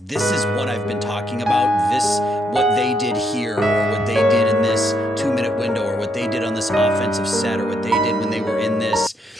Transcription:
0.16 G#2
0.20 B4
0.85 G#3
1.46 D#4 G#5
2.04 G#3
2.56 G#4 F#5
3.11 D#4
3.57 G#2
3.62 E5
4.16 A#3 C#5
4.68 E4
5.19 C#4
5.68 A#4
6.21 E4
6.70 G2 D#5
7.33 A#3
7.92 D#4 B5
8.47 C#5
8.93 A#4 A#5

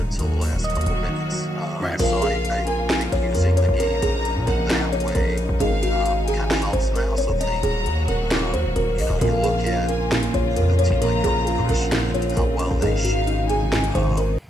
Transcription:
Already playing: D#1 G#2 C#3 D#3 G#3 D#4
0.19 D#2 D#3 F#3 A#3 F#4, closed hi-hat
0.41 open hi-hat
0.53 D#1
0.64 D#5, closed hi-hat
0.70 closed hi-hat
0.75 D#2, closed hi-hat
0.81 closed hi-hat
0.86 D#1, closed hi-hat
1.09 D#3
1.32 F#3
1.99 A#1 C#2 A#2 C#3 F3 A#3 F4 A#4 F5, closed hi-hat, crash
2.22 G#4, closed hi-hat
2.45 closed hi-hat
2.67 A#4 G#5, closed hi-hat
2.90 finger snap, snare, closed hi-hat
3.01 closed hi-hat
3.12 A#1 C#5, closed hi-hat
3.35 F2 A#4, closed hi-hat
3.57 C#5, closed hi-hat
3.69 A#1
3.80 D#4 A#4 A#5, closed hi-hat
4.02 A#1 G#4, closed hi-hat
4.25 closed hi-hat
4.36 A#2
4.47 A#1 A#4 F#5, closed hi-hat
4.70 finger snap, snare, closed hi-hat
4.92 C#5, closed hi-hat
5.00 closed hi-hat
5.08 closed hi-hat
5.15 A#1 A#4, closed hi-hat
5.37 closed hi-hat
5.49 A#1
5.60 G#1 G#2 D#3 G#3 D#4 G#4 F5, closed hi-hat
5.83 F#4, closed hi-hat
6.06 closed hi-hat
6.28 G#4 G#5, closed hi-hat
6.51 finger snap, snare, closed hi-hat
6.62 closed hi-hat
6.73 G#1 C5, closed hi-hat
6.95 A#4, closed hi-hat
7.18 C#5, closed hi-hat
7.30 D#1
7.41 F#3 A#3 F#4 D#5 A#5, closed hi-hat
7.63 D#1 G#4, closed hi-hat
7.86 D#2, closed hi-hat
8.08 D#1 A#4 F#5, closed hi-hat
8.31 finger snap, snare, closed hi-hat
8.54 D#2 C5, closed hi-hat
8.65 D#1
8.76 D#1 A#4, closed hi-hat
8.98 A#1 D#5, open hi-hat
9.10 D#1
9.21 A#1 C#2 A#2 C#3 F3 F4 A#4 F5, closed hi-hat
9.44 G#4, closed hi-hat
9.66 F4, closed hi-hat
9.89 A#4 G#5, closed hi-hat
10.11 A#2, finger snap, snare, closed hi-hat
10.23 closed hi-hat
10.34 A#1 F3 C#5, closed hi-hat
10.56 F2 A#4, closed hi-hat
10.79 C#5, closed hi-hat
10.90 A#1
11.02 A#2 C4 A#4 A#5, closed hi-hat
11.24 A#1 G#4, closed hi-hat
11.47 F4, closed hi-hat
11.58 A#2
11.69 A#1 A#4 F#5, closed hi-hat
11.92 A#2, finger snap, snare, closed hi-hat
12.14 F3 C#5, closed hi-hat
12.22 closed hi-hat
12.30 closed hi-hat
12.37 A#1 A#4, closed hi-hat
12.59 closed hi-hat
12.71 A#1
12.82 G#1 G#2 D#3 G#3 D#4 G#4 F5, closed hi-hat
13.05 F#4, closed hi-hat
13.27 D#4, closed hi-hat
13.49 G#4 G#5, closed hi-hat
13.72 G#2, finger snap, snare, closed hi-hat
13.84 closed hi-hat
13.95 G#1 D#3 C5, closed hi-hat
14.17 A#4, closed hi-hat

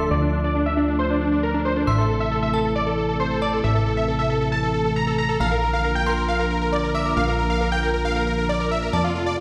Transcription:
Already playing: D3 F3 A3 C6, sub drop
0.11 D2 D5 D6
0.22 D4 D5
0.33 D4 D5
0.44 D5 D6
0.55 D4 D5
0.66 E5 E6
0.77 D4 D5
0.88 D4 D5
0.99 C5 C6
1.10 D4 D5
1.21 D4 D5
1.32 D4 D5
1.43 A#4 A#5
1.54 D4 D5
1.65 C5 C6
1.76 D4 D5
1.87 A1 C3 E3 E5 C6 E6
1.98 A4 A5
2.09 A4 A5
2.20 E5 E6
2.31 A4 A5
2.42 E5 E6
2.54 A4 A5
2.64 A4 A5
2.75 D5 D6
2.86 A4 A5
2.98 A4 A5
3.09 A4 A5
3.20 C5 C6
3.31 A4 A5
3.42 D5 A5 D6
3.53 A4 A5
3.64 A1 E5 E6
3.75 A4 A5
3.86 A4 A5
3.97 E5 E6
4.08 A4 A5
4.19 E5 E6
4.30 A4 A5
4.41 A4 A5
4.52 A5 A6
4.63 A4 A5
4.74 A4 A5
4.85 A4 A5
4.96 A#5 A#6
5.07 A4 A5
5.18 A#5 A#6
5.29 A4 A5
5.40 A#1 D3 F3 A#3 F5 A#5 F6
5.51 A#4 A#5
5.62 A#4 A#5
5.73 F5 F6
5.84 A#4 A#5
5.95 G5 G6
6.06 A#4 A#5 C6
6.17 A#4
6.28 F5 F6
6.39 A#4 A#5
6.50 A#4 A#5
6.62 A#4 A#5
6.72 D5 D6
6.83 A#4 A#5
6.94 E5 D6 E6
7.06 A#4 A#5
7.17 A#1 F5 F6
7.28 A#4 A#5
7.39 A#4 A#5
7.50 F5 F6
7.61 A#4 A#5
7.72 G5 G6
7.83 A#4 A#5
7.94 A#4 A#5
8.05 F5 F6
8.16 A#4 A#5
8.27 A#4
8.38 A#4 A#5
8.49 D5 D6
8.60 A#4 A#5
8.71 E5 E6
8.82 A#4 A#5
8.93 F2 C3 F3 A3 D5 A5 D6, riser
9.04 F4 F5
9.15 F4 F5
9.26 D5 D6

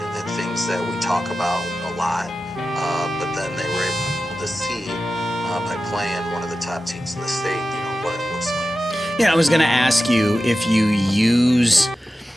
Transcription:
Already playing: G#2 F3 G#3 G#4
0.00 G#4
0.25 A#2 F3 A#3 D4 F4 A#4
0.55 A#3
0.82 G#2
1.12 G2 C5
1.40 F2
1.70 G#3
2.29 G#4
2.56 C3 D#3 C4 D#4 G4
2.86 D#4
3.14 C4
3.43 C4 C5
3.58 D#4
3.71 F2 F3 G#3 C4 G#4
4.01 C4
4.29 G2
4.60 C5
4.86 A#2 F3 A#3 D4 F4
4.91 A#4
5.15 D4
5.44 G#2
5.73 G2 G#4
6.03 F2
6.31 C4
6.61 muted clean electric guitar stroke
6.89 C4
7.16 C3 G4
7.46 D#4
7.73 C4
8.03 D#4 C5
8.19 C5
8.31 F2
8.46 D5
8.61 C4
8.76 D#5
8.90 G#3 D5
9.19 C4 C5
9.47 A#2 F3 A#3 D4 F4 A#4
9.78 D4 D5
10.05 G#2 D5
10.34 G2 C5
10.63 F2
10.91 C4
11.21 G#3
11.50 C4
11.77 C3 G4

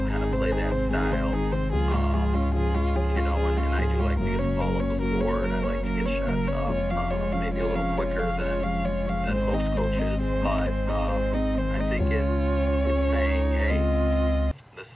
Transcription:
Already playing: G#1 G#2 D#3 G#3 C4 C5
0.10 D#3 D#4 G#4
0.30 C3 C4 C5
0.51 D#3 D#4 G#4 C5
0.70 C3 C4 G#4 C5
0.90 D#3 C4 D#4 G#4
1.11 C3 G#3 C4 C5
1.31 D#3 D#4 G#4
1.52 C3 G#3 C4 C5
1.72 C#2 F3 F4 G#4
1.92 G#2 G#3 C#4 F4
2.13 F3 G#3 F4 G#4
2.33 G#3 C#4 F4
2.54 F3 F4 G#4
2.74 G#3 C#4 F4 G#4
2.94 F3 F4 G#4 C#5
3.15 G#3 C#4 F4 G#4
3.35 F3 C#4 F4 G#4
3.56 G#3 C#4 F4
3.77 G#2 F3 F4 G#4
3.98 G#3 C#4 F4
4.18 F#1 F#2 F#3 A#3 A#4
4.39 C#3 A#3 C#4 C#5
4.60 F#3 A#3 A#4
4.79 A#3 C#4 C#5
5.00 F#3 A#3 F#4 A#4
5.20 A#3 C#4 A#4 C#5
5.41 F#3 A#3 A#4 C#5
5.62 A#3 C#4 A#4 C#5
5.83 F#3 A#3 C#4 A#4
6.05 A#3 C#4 C#5
6.26 C#3 F#3 A#3 A#4
6.46 A#3 C#4 C#5
6.68 F1 F2 G#3 F4 C#5
6.90 F3 C#4 F5
7.10 G#3 F4 C#5
7.32 F3 C#4 F5
7.54 G#3 F4 G#4 C#5
7.75 F3 C#4 F5
7.97 G#3 F4 C#5
8.19 F3 C#4 G#4 F5
8.40 G#3 C#4 F4 C#5
8.61 F3 G#3 C#4 F5
8.84 F3 G#3 F4 C#5
9.06 F3 G#3 C#4 F5
9.28 G#1 G#2 G#3 C4
9.33 C5
9.50 D#3 C4 D#4 D#5
9.74 G#3 C4 C5
9.96 C4 D#4 D#5
10.19 G#3 C4 G#4 C5
10.42 C4 D#4 D#5
10.63 G#3 C4 C5
10.87 C4 D#4 G#4 D#5
11.09 G#3 C4 C5
11.32 G#3 C4 D#4 D#5
11.55 D#3 G#3 C4 C5
11.76 G#3 C4 D#4 D#5
11.99 C#2 C#4 F4 C#5
12.85 G#3 C#4 F4
13.26 D#4
13.68 C#3 G#3 C4 F4 D#5

